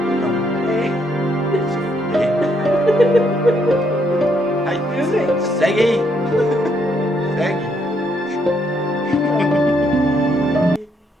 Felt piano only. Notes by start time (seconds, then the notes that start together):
2.14 D#5
2.65 D5
3.71 C5
4.21 D5
5.28 C5
5.80 A#4
6.32 A4
8.46 C5
9.51 D5
10.55 D#5